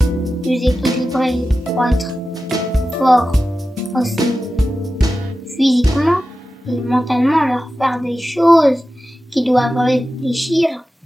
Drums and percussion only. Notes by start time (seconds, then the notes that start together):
0.00 kick, closed hi-hat, shaker
0.26 shaker
0.43 closed hi-hat, shaker
0.67 kick, snare, shaker
0.85 finger snap, snare, closed hi-hat, shaker
1.09 snare, shaker
1.26 open hi-hat, shaker
1.51 kick, shaker
1.66 closed hi-hat, shaker
1.92 kick, shaker
2.09 closed hi-hat
2.34 snare, shaker
2.49 finger snap, snare, closed hi-hat, shaker
2.74 kick, shaker
2.92 closed hi-hat
3.17 shaker
3.33 kick, closed hi-hat, shaker
3.59 shaker
3.77 closed hi-hat, shaker
4.00 shaker
4.18 finger snap, snare, closed hi-hat, shaker
4.42 shaker
4.59 kick, closed hi-hat, shaker
4.84 shaker
5.01 kick, snare, crash
5.84 kick, snare, crash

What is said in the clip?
plus équilibrées pour être fort aussi physiquement et mentalement, leur faire des choses qui doivent réfléchir